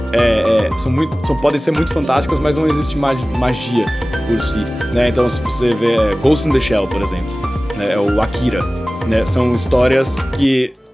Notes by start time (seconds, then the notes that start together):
Already playing: C2 C3 C4 F4 A#4 D5 F6
0.07 shaker
0.17 F2 F3 C4 G4 A#4 D#5 D#6, kick, shaker
0.33 shaker
0.45 D6, open hi-hat, shaker
0.59 D#2, cross-stick, shaker
0.71 C6, kick, shaker
0.85 F2, mid tom, shaker
0.98 C6, open hi-hat, shaker
1.12 F2, shaker
1.23 A#5, kick, shaker
1.38 shaker
1.50 cross-stick, open hi-hat, shaker
1.65 shaker
1.76 D#2 F6, kick, clap, shaker
1.91 D2, cross-stick, shaker
2.02 F3 C4 G4 A#4 D5, open hi-hat, shaker
2.17 C2, shaker
2.28 D2 D3 E3 C4 E4 F#4 G4 D5 C6, kick, shaker
2.37 G4
2.44 shaker
2.56 open hi-hat, shaker
2.70 C2 D6, cross-stick, shaker
2.81 kick, shaker
2.96 A1, shaker
3.08 C6, open hi-hat, shaker
3.22 C2, shaker
3.34 A5, kick, shaker
3.49 cross-stick
3.60 open hi-hat, shaker
3.75 A5, shaker
3.87 A6, kick, shaker
4.01 A1, cross-stick, shaker
4.12 C2 D3 C4 E4 G4 E5 G6, cross-stick, open hi-hat, shaker
4.29 shaker
4.39 D2 D3 C4 E4 G4 D5 F6, kick, shaker
4.54 shaker
4.66 open hi-hat, shaker
4.80 C2 G6, cross-stick, shaker
4.92 kick, shaker
5.07 D2, shaker
5.19 D6, open hi-hat, shaker
5.33 D2, shaker
5.45 C6, kick, shaker
5.71 cross-stick, open hi-hat, shaker
5.86 C6, shaker
5.98 D6, kick, shaker
6.12 cross-stick, shaker
6.23 C2 D3 C4 E4 G4 E5, open hi-hat, shaker
6.39 shaker
6.49 C2 C3 D3 A#3 C4 F4 A#4 D5 C6, kick, shaker
6.65 shaker
6.77 open hi-hat, shaker
6.91 A#1 A#5, cross-stick, shaker
7.03 C6, kick, shaker
7.17 A#1, shaker
7.30 open hi-hat, shaker
7.43 C2 D6, shaker
7.55 kick, shaker
7.70 cross-stick
7.82 open hi-hat, shaker
7.97 shaker
8.08 F6, kick, shaker
8.22 A#1, cross-stick, shaker
8.33 C2 C3 C4 F4 A#4 D5, cross-stick, open hi-hat, shaker
8.49 shaker
8.60 F2 D#3 F3 C4 G4 A#4 D#5 D#6, kick, shaker
8.75 shaker
8.87 C6, open hi-hat, shaker
9.01 D#2, cross-stick, shaker
9.13 kick, shaker
9.27 F2, mid tom, shaker
9.39 C6, open hi-hat, shaker
9.54 F2, shaker
9.66 D#2, kick, shaker
9.80 D2, shaker
9.92 cross-stick, open hi-hat, shaker
10.07 C2, shaker
10.18 D#2 F6, kick, clap, shaker
10.33 F2, cross-stick, shaker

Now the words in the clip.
É, é, são muito, são, podem ser muito fantásticas, mas não existe magia por si. Né? Então, se você vê é, Ghost in the Shell, por exemplo, né? é o Akira. Né? São histórias que